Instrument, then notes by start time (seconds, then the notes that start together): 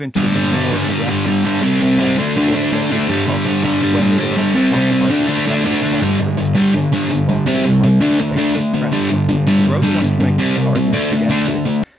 distorted electric guitar
0.16 G2 D3 G3
0.35 G2 D3 G3
0.53 G2 D3 G3
0.72 G2 D3 G3
0.89 G2 D3 G3
1.08 G2 D3 G3
1.26 G2 D3 G3
1.44 G2 D3 G3
1.62 C3 G3 C4
1.80 C3 G3 C4
2.00 C3 G3 C4
2.18 D3 A3 D4
2.36 D3 A3 D4
2.54 D3 A3 D4
2.71 D3 A3 D4
2.90 D3 A3 D4
3.08 G2 D3 G3
3.26 G2 D3 G3
3.45 G2 D3 G3
3.63 G2 D3 G3
3.81 G2 D3 G3
4.00 G2 D3 G3
4.18 G2 D3 G3
4.37 G2 D3 G3
4.55 C3 G3 C4
4.73 C3 G3 C4
4.91 C3 G3 C4
5.09 D3 A3 D4
5.27 D3 A3 D4
5.46 D3 A3 D4
5.64 D3 A3 D4
5.82 D3 A3 D4
6.01 G2 D3 G3
6.19 G2 D3
6.37 G2 D3
6.55 G2 D3 G3
6.74 G2 D3
6.93 G2 D3 G3
7.11 G2 D3
7.29 G2 D3
7.46 C3 G3 C4
7.65 C3 G3
7.84 C3 G3
8.01 D3 A3 D4
8.19 D3 A3
8.37 D3 A3 D4
8.55 D3 A3
8.74 D3 A3
8.92 G2 D3 G3
9.10 G2 D3
9.29 G2 D3
9.47 G2 D3 G3
9.65 G2 D3
9.82 G2 D3 G3
10.01 G2 D3
10.20 G2 D3
10.38 C3 G3 C4
10.57 C3 G3
10.75 C3 G3
10.93 D3 A3 D4
11.12 D3 A3
11.29 D3 A3 D4
11.48 D3 A3
11.66 D3 A3